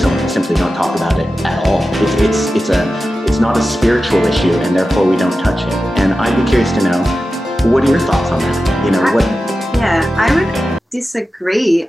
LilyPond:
<<
  \new Staff \with { instrumentName = "Grand piano" } { \time 4/4 \key c \mixolydian \tempo 4 = 111 r1 | <f' a' d''>8 <f' a' d''>4. r8 <f' a' d''>4 r8 | <d' bes' c''>8 <d' bes' c''>4. r8 <d' bes' c''>4 r8 | <f' a' c''>8 <f' a' c''>4. r8 <f' a' c''>4 r8 |
<e' g' c''>8 <e' g' c''>4. r8 <e' g' c''>4 r8 | }
  \new Staff \with { instrumentName = "Accordion" } { \time 4/4 \key c \mixolydian r1 | <d' f' a' d''>1 | <d' f' bes' c''>1 | <c' f' a' c''>1 |
<c' e' g' c''>1 | }
  \new Staff \with { instrumentName = "Steel-string acoustic guitar" } { \time 4/4 \key c \mixolydian <e g c' e' c''>8 <g c' e' c''>8 <e g c' e' c''>8 <g c' e' c''>16 <c' e' c''>8. <g c' e' c''>16 <c' e' c''>16 <e g c' e' c''>8 <g c' e' c''>16 <c' e' c''>16 | <d a d' f' a'>8 <a d' f' a'>8 <d a d' f' a'>8 <a d' f' a'>16 <d' f' a'>8. <a d' f' a'>16 <d' f' a'>16 <d a d' f' a'>8 <a d' f' a'>16 <d' f' a'>16 | <bes, d bes c' f' bes'>8 <bes c' f' bes'>8 <bes, d bes c' f' bes'>8 <bes c' f' bes'>16 <bes c' f' bes'>8. <bes c' f' bes'>16 <bes c' f' bes'>16 <bes, d bes c' f' bes'>8 <bes c' f' bes'>16 <bes c' f' bes'>16 | <f a c' f' c''>8 <a c' f' c''>8 <f a c' f' c''>8 <a c' f' c''>16 <c' f' c''>8. <a c' f' c''>16 <c' f' c''>16 <f a c' f' c''>8 <a c' f' c''>16 <c' f' c''>16 |
<e g c' e' c''>8 <g c' e' c''>8 <e g c' e' c''>8 <g c' e' c''>16 <c' e' c''>8. <g c' e' c''>16 <c' e' c''>16 <e g c' e' c''>8 <g c' e' c''>16 <c' e' c''>16 | }
  \new Staff \with { instrumentName = "Clean electric guitar" } { \clef bass \time 4/4 \key c \mixolydian <e g c'>8 <e g>8 <e g>8 <e g>8 <e g>8 <e g>8 <e g>8 <e g c'>8 | <d a d'>8 <d a>8 <d a>8 <d a>8 <d a>8 <d a>8 <d a>8 <d a d'>8 | <bes, d bes>8 <bes, d>8 <bes, d>8 <bes, d>8 <bes, d>8 <bes, d>8 <bes, d>8 <bes, d bes>8 | <f, c f>8 f,8 <f, c>8 <f, c>8 <f, c>8 <f, c>8 <f, c>8 <f, c f>8 |
<e g c'>8 <e g>8 <e g>8 <e g>8 <e g>8 <e g>8 <e g>8 <e g c'>8 | }
  \new Staff \with { instrumentName = "Picked electric bass" } { \clef bass \time 4/4 \key c \mixolydian e,,8 r4. e,,4 e,,8 c,8 | d,8 r4. d,4 d,8 c,8 | bes,,8 r4. bes,,4 bes,,8 c,8 | f,,8 r4. f,,4 f,,8 f,,8 |
e,,8 r4. e,,4 e,,8 e,8 | }
  \new DrumStaff \with { instrumentName = "Drums" } \drummode { \time 4/4 <hh bd>16 sn16 hh16 hh16 <hh bd sn>8 hh16 hh16 <hh bd>8 hh8 <bd sn>16 sn16 sn16 sn16 | <hh bd>16 sn16 hh16 hh16 <hh bd sn>8 hh8 <hh bd>8 hh16 hh16 <hh bd sn>8 hh16 hh16 | <hh bd>16 sn16 hh16 hh16 <hh bd sn>8 hh16 hh16 <hh bd>8 hh8 <hh bd sn>8 hh8 | <hh bd>8 hh16 hh16 <hh bd sn>8 hh8 <hh bd>8 hh16 hh16 <hh bd sn>8 hh16 hh16 |
<hh bd>8 hh16 hh16 <hh bd sn>8 hh16 hh16 <hh bd>8 hh8 <hh bd sn>8 hh8 | }
>>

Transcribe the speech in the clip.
don't, simply don't talk about it at all. It's it's it's a it's not a spiritual issue, and therefore we don't touch it. And I'd be curious to know what are your thoughts on that? You know, I- what Yeah, I would disagree.